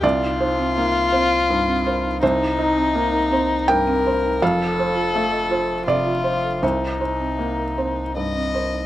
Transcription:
<<
  \new Staff \with { instrumentName = "Felt piano" } { \time 3/4 \key c \dorian \tempo 4 = 82 << { d''2. | c''2 g''4 | f''2 d''4 | c''2~ c''8 r8 | } \\ { c,8 c''8 bes8 c''8 g,8 c''8 | c,8 ees'8 bes8 c''8 g,8 c''8 | f,8 c''8 a8 c''8 c8 c''8 | c,8 c''8 bes8 c''8 g,8 c''8 | } >> }
  \new Staff \with { instrumentName = "Violin" } { \time 3/4 \key c \dorian f'2. | ees'2 bes'4 | a'2 f'4 | ees'2 ees''4 | }
  \new Staff \with { instrumentName = "Marimba" } { \time 3/4 \key c \dorian c'16 ees'16 ees'16 c'16 ees'16 bes'16 c'16 r16 ees'16 c'16 bes'16 ees'16 | c'16 ees'16 ees'16 c'16 ees'16 bes'16 c'16 r16 ees'16 c'16 bes'16 ees'16 | f'16 a'16 a'16 f'16 a'16 ees''16 f'16 r16 a'16 f'16 ees''16 a'16 | c'16 ees'16 ees'16 c'16 ees'16 bes'16 c'16 r16 ees'16 c'16 bes'16 ees'16 | }
  \new Staff \with { instrumentName = "Sub bass" } { \clef bass \time 3/4 \key c \dorian c,2.~ | c,2. | f,,2. | c,2. | }
>>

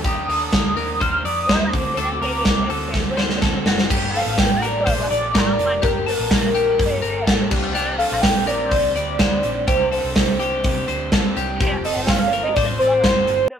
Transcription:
<<
  \new Staff \with { instrumentName = "Soft synth lead" } { \time 4/4 \key g \minor \tempo 4 = 125 ees'''4 ees'''4 f'''8 ees'''4 d'''8~ | d'''2. r4 | r8 f''8 g''8 d''4 d''4. | bes'8 bes'2. r8 |
r8 f''8 g''8 d''4 d''4. | c''8 c''2. r8 | r8 ees''8 f''8. ees''16 d''8 c''4. | }
  \new Staff \with { instrumentName = "Clean electric guitar" } { \time 4/4 \key g \minor g'8 a'4 bes'8 c''8 d''8 c''4 | a'8 bes'4 a'4 c''8 a'8 fis'8 | g'8 a'4 bes'8 c''8 d''8 bes'4 | g'8 a''4 g'4 bes'8 a'8 g'8 |
g'8 a'4 bes'8 c''8 d''8 c''4 | g'8 a'4 g'4 c''8 a'8 g'8 | g'8 a'4 bes'8 c''8 d''8 c''4 | }
  \new Staff \with { instrumentName = "Overdriven electric guitar" } { \time 4/4 \key g \minor <ees g bes d' bes'>8 <bes d' bes'>8 <g bes d' bes'>8 <bes d' bes'>8 <ees g bes d' bes'>8 <bes d' bes'>8 <g bes d' bes'>8 <c' fis' a'>8 | <d a c' fis' a'>8 <c' fis' a'>8 <a c' fis' a'>8 <c' fis' a'>8 <d a c' fis' a'>8 <c' fis' a'>8 <a c' fis' a'>8 <c' fis' a'>8 | <g, d g bes g' a'>8 <g bes g' a'>8 <g bes g' a'>8 <g bes g' a'>8 <g, d g bes g' a'>8 <g bes g' a'>8 <g bes g' a'>8 <g bes g' a'>8 | <g, d g bes g' a'>8 <g bes g' a'>8 <g bes g' a'>8 <g bes g' a'>8 <g, d g bes g' a'>8 <g bes g' a'>8 <g bes g' a'>8 <g c' d' g'>8 |
<c ees g c' d' g'>8 <g c' d' g'>8 <g c' d' g'>8 <g c' d' g'>8 <c ees g c' d' g'>8 <g c' d' g'>8 <g c' d' g'>8 <g c' d' g'>8 | <c ees g c' d' g'>8 <g c' d' g'>8 <g c' d' g'>8 <g c' d' g'>8 <c ees g c' d' g'>8 <g c' d' g'>8 <g c' d' g'>8 <g c' d' g'>8 | <f c' f' a'>8 <c' f' a'>8 <f c' f' a'>8 <c' f' a'>8 <f c' f' a'>8 <c' f' a'>8 <f c' f' a'>8 <c' f' a'>8 | }
  \new Staff \with { instrumentName = "Picked electric bass" } { \clef bass \time 4/4 \key g \minor ees,8 ees,8 d,8 ees,8 ees,8 f,8 ees,8 d,8 | d,8 d,8 c,8 d,4. d,8 fis,,8 | g,,8. a,,4~ a,,16 bes,,8 bes,,8 a,,8 f,,8 | g,,8. bes,,4~ bes,,16 g,8 g,,8 a,,8 c,8~ |
c,8. bes,,4~ bes,,16 c,8 d,8 d,8 bes,,8 | c,8. c,4~ c,16 c8 d,8. r16 c,8 | f,,8. g,,4~ g,,16 a,,8 a,,8 g,,8 g,,8 | }
  \new DrumStaff \with { instrumentName = "Drums" } \drummode { \time 4/4 <hh bd>8 hho8 <hh bd sn>8 hho8 <hh bd>8 hho8 <hh bd sn>8 <hho bd>8 | hh8 hho8 <hh bd sn>8 hho8 <bd sn>8 sn16 sn16 <bd sn>8 sn16 sn16 | <cymc bd>8 <hho hhp>8 <hho hhp bd sn>8 <hho hhp>8 <hho hhp bd>8 <hho hhp>8 <hho hhp bd sn>8 <hho hhp>8 | <hho hhp bd>8 <hho hhp>8 <hho hhp bd sn>8 <hho hhp>8 <hho hhp bd>8 <hho hhp>8 <hho hhp bd sn>8 <cymc bd>8 |
<hho hhp>8 <hho hhp>8 <hho hhp bd sn>8 <hho hhp>8 <hho hhp bd>8 <hho hhp>8 <hho hhp bd sn>8 <hho hhp>8 | <hho hhp bd>8 <hho hhp>8 <hho hhp bd sn>8 <hho hhp>8 <hho hhp bd>8 <hho hhp>8 <hho hhp bd sn>8 <hho hhp>8 | <hho hhp bd>8 <hho hhp>8 <hho hhp bd sn>8 <hho hhp>8 <hho hhp bd>8 <hho hhp>8 <hho hhp bd sn>8 <hho hhp>8 | }
>>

